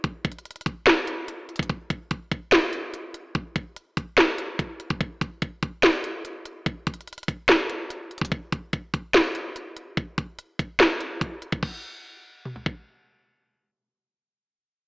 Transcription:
0.04 kick, closed hi-hat
0.25 kick, closed hi-hat
0.32 closed hi-hat
0.39 closed hi-hat
0.45 closed hi-hat
0.51 closed hi-hat
0.56 closed hi-hat
0.61 closed hi-hat
0.66 kick, closed hi-hat
0.87 snare, closed hi-hat
1.07 closed hi-hat
1.28 closed hi-hat
1.49 closed hi-hat
1.56 kick, closed hi-hat
1.63 closed hi-hat
1.70 kick, closed hi-hat
1.90 kick, closed hi-hat
2.11 kick, closed hi-hat
2.32 kick, closed hi-hat
2.52 snare, closed hi-hat
2.73 closed hi-hat
2.94 closed hi-hat
3.14 closed hi-hat
3.35 kick, closed hi-hat
3.56 kick, closed hi-hat
3.76 closed hi-hat
3.97 kick, closed hi-hat
4.18 snare, closed hi-hat
4.38 closed hi-hat
4.59 kick, closed hi-hat
4.80 closed hi-hat
4.90 kick, closed hi-hat
5.01 kick, closed hi-hat
5.21 kick, closed hi-hat
5.42 kick, closed hi-hat
5.63 kick, closed hi-hat
5.83 snare, closed hi-hat
6.04 closed hi-hat
6.25 closed hi-hat
6.46 closed hi-hat
6.66 kick, closed hi-hat
6.87 kick, closed hi-hat
6.94 closed hi-hat
7.01 closed hi-hat
7.07 closed hi-hat
7.13 closed hi-hat
7.18 closed hi-hat
7.23 closed hi-hat
7.28 kick, closed hi-hat
7.49 snare, closed hi-hat
7.70 closed hi-hat
7.90 closed hi-hat
8.11 closed hi-hat
8.18 kick, closed hi-hat
8.25 closed hi-hat
8.32 kick, closed hi-hat
8.52 kick, closed hi-hat
8.73 kick, closed hi-hat
8.94 kick, closed hi-hat
9.14 snare, closed hi-hat
9.35 closed hi-hat
9.56 closed hi-hat
9.77 closed hi-hat
9.97 kick, closed hi-hat
10.18 kick, closed hi-hat
10.39 closed hi-hat
10.59 kick, closed hi-hat
10.80 snare, closed hi-hat
11.01 closed hi-hat
11.21 kick, closed hi-hat
11.42 closed hi-hat
11.52 kick, closed hi-hat
11.63 kick, crash
12.45 mid tom
12.56 floor tom
12.66 kick

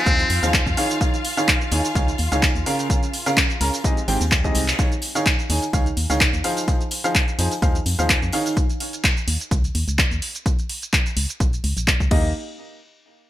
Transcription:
Already playing: C4 F4 F5
0.06 D#2 F3 D#4 G#4 C5 F5, kick, closed hi-hat, tambourine, shaker
0.19 closed hi-hat, shaker
0.30 F2, open hi-hat, tambourine
0.43 D#2 F3 D#4 G#4 C5 F5, closed hi-hat, tambourine, shaker
0.54 kick, clap, closed hi-hat, shaker
0.66 F2, kick, closed hi-hat, shaker
0.77 D#3 D#4 G#4 C#5 F5, open hi-hat, tambourine
0.90 closed hi-hat, tambourine, shaker
1.01 D#3 D#4 G#4 C#5 F5, kick, closed hi-hat, tambourine, shaker
1.14 closed hi-hat, shaker
1.25 open hi-hat, tambourine
1.37 D#3 D#4 G#4 C#5 F5, closed hi-hat, tambourine, shaker
1.47 kick, clap, closed hi-hat, tambourine, shaker
1.61 closed hi-hat, shaker
1.71 D#2 D#3 D#4 G#4 C#5 G#5, open hi-hat, tambourine
1.84 closed hi-hat, tambourine, shaker
1.95 C#2 D#3 D#4 G#4 C#5 F5, kick, closed hi-hat, tambourine, shaker
2.08 closed hi-hat, shaker
2.18 D#2, open hi-hat, tambourine
2.31 C#2 D#3 D#4 G#4 C#5 F5, closed hi-hat, tambourine, shaker
2.43 kick, clap, closed hi-hat, tambourine, shaker
2.55 D#2, closed hi-hat, shaker
2.66 C#3 C#4 G#4 A#4 F5, open hi-hat, tambourine
2.79 closed hi-hat, tambourine, shaker
2.90 C#3 C#4 G#4 A#4 F5, kick, closed hi-hat, tambourine, shaker
3.03 closed hi-hat, shaker
3.14 open hi-hat, tambourine
3.26 C#3 C#4 G#4 A#4 F5, closed hi-hat, tambourine, shaker
3.37 kick, clap, closed hi-hat, shaker
3.50 closed hi-hat, shaker
3.61 C#2 C#4 G#4 A#4 A#5, open hi-hat, tambourine
3.74 closed hi-hat, tambourine, shaker
3.84 G#2 C4 G4 G#4 D#5, kick, closed hi-hat, tambourine, shaker
3.97 closed hi-hat, shaker
4.08 G#1 G#2 C4 G4 G#4 G5, open hi-hat, tambourine
4.21 D#2, closed hi-hat, tambourine, shaker
4.32 kick, clap, closed hi-hat, shaker
4.44 G#2 C4 G4 G#4 D#5, kick, closed hi-hat, shaker
4.55 C2, open hi-hat, tambourine
4.68 clap, closed hi-hat, tambourine, shaker
4.78 D#3 D#4 G#4 C#5 F5, kick, closed hi-hat, tambourine, shaker
4.92 closed hi-hat, shaker
5.02 open hi-hat, tambourine
5.15 D#3 D#4 G#4 C#5 F5, closed hi-hat, tambourine, shaker
5.26 kick, clap, closed hi-hat, shaker
5.39 closed hi-hat, shaker
5.50 D#2 D#3 D#4 G#4 C#5 G#5, open hi-hat, tambourine
5.62 closed hi-hat, tambourine, shaker
5.73 C#2 D#3 D#4 G#4 C#5 F5, kick, closed hi-hat, tambourine, shaker
5.86 closed hi-hat, shaker
5.97 D#2, open hi-hat, tambourine
6.10 C#2 D#3 D#4 G#4 C#5 F5, closed hi-hat, tambourine, shaker
6.21 kick, clap, closed hi-hat, shaker
6.33 D#2, closed hi-hat, shaker
6.44 F3 D#4 G#4 C5 F5, open hi-hat, tambourine
6.57 closed hi-hat, tambourine, shaker
6.68 F3 D#4 G#4 C5 F5, kick, closed hi-hat, tambourine, shaker
6.81 closed hi-hat, shaker
6.91 open hi-hat, tambourine
7.04 F3 D#4 G#4 C5 F5, closed hi-hat, tambourine, shaker
7.15 kick, clap, closed hi-hat, tambourine, shaker
7.28 closed hi-hat, shaker
7.39 F2 F3 D#4 G#4 C5 G#5, open hi-hat, tambourine
7.51 closed hi-hat, tambourine, shaker
7.62 D#2 F3 D#4 G#4 C5 F5, kick, closed hi-hat, tambourine, shaker
7.75 closed hi-hat, shaker
7.86 F2, open hi-hat, tambourine
7.99 D#2 F3 D#4 G#4 C5 F5, closed hi-hat, tambourine, shaker
8.10 kick, clap, closed hi-hat, shaker
8.22 F2, closed hi-hat, shaker
8.32 D#3 D#4 G#4 C#5 F5, open hi-hat, tambourine
8.46 closed hi-hat, tambourine, shaker
8.57 kick, closed hi-hat, shaker
8.70 closed hi-hat, shaker
8.80 open hi-hat
8.93 closed hi-hat, shaker
9.04 kick, clap, closed hi-hat, shaker
9.17 closed hi-hat, shaker
9.28 D#2, open hi-hat
9.40 closed hi-hat, shaker
9.51 C#2, kick, closed hi-hat, shaker
9.64 closed hi-hat, shaker
9.75 D#2, open hi-hat
9.88 C#2, closed hi-hat, shaker
9.99 kick, clap, closed hi-hat, shaker
10.11 D#2, closed hi-hat, shaker
10.22 open hi-hat
10.35 closed hi-hat, shaker
10.46 kick, closed hi-hat, shaker
10.59 closed hi-hat, shaker
10.69 open hi-hat
10.82 closed hi-hat, shaker
10.93 kick, clap, closed hi-hat, shaker
11.06 closed hi-hat, shaker
11.17 C#2, open hi-hat
11.29 closed hi-hat, shaker
11.40 A#1, kick, closed hi-hat, shaker
11.53 closed hi-hat, shaker
11.64 C#2, open hi-hat
11.77 A#1, closed hi-hat, shaker
11.88 kick, clap, closed hi-hat, shaker
12.00 C#2, kick, closed hi-hat, shaker
12.11 D#2 A#3 D#4 G4 D#5, kick, crash

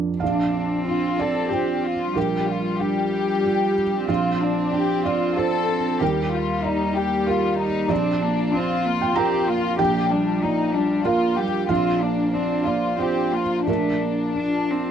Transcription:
Already playing: A#1 F2 D4 F4 A#4
0.20 A#1 C4 D4 F4 D5 F5
0.86 D4 F4
1.18 A4 D5
1.50 F4 G4 C5
1.83 F4
2.16 A#1 G3 G4 A#4
2.48 F4
2.80 D4 G4
3.44 F4 G4
4.07 A#1 C4 F4 F5
4.40 D4
4.73 D4 G4
5.05 F4 D5
5.36 F4 A4 C5
6.00 D#2 G3 A#3 G4 A#4 D5
6.33 F4
6.64 D#4 D5
6.95 G4
7.27 F4 G4 A#4
7.58 D#4
7.89 A#1 C4 D4 F4 D5
8.22 A#3
8.52 C4 F4
8.85 A#3
9.02 G5
9.16 C4 F4 G4 A#4 A#5
9.47 A#3 F4
9.79 A#1 A#3 G4 G5
10.10 G3 D4
10.42 A#3 D#4 D5
10.74 G3 D4
11.04 A#3 F4 A#4 F5
11.36 G3 G4
11.69 A#1 C4 F4 C5 F5
12.00 A#3 D4
12.33 C4 D4
12.65 A#3 F4 D5
12.98 C4 F4 G4 C5
13.32 A#3 F4
13.66 A#1 A3 D4 F4 A#4 A5
14.01 A#3
14.35 D4
14.70 C4

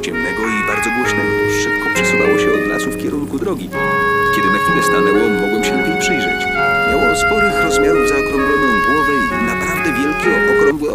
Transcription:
Already playing: F#2 A#3 C#4 F#4 G#4 A#4
0.13 A#4
0.44 F#4
0.73 G#4
1.03 G#2 A#4
1.95 F#3 C4 D#4 G#4 C5
2.25 D5
2.54 D#5
3.73 C#2 C#5
4.67 F3 C4 D#4 G#4
5.15 F#5
5.61 F#2 G#3 A#3 C#4 G#4
6.56 C#2 F5
7.49 G#3 C4 D#4 G#4
7.94 D#5
8.39 C#5
9.30 F#2 F#4
9.78 G#4
10.22 G#3 A#3 F#4 G#4 A#4

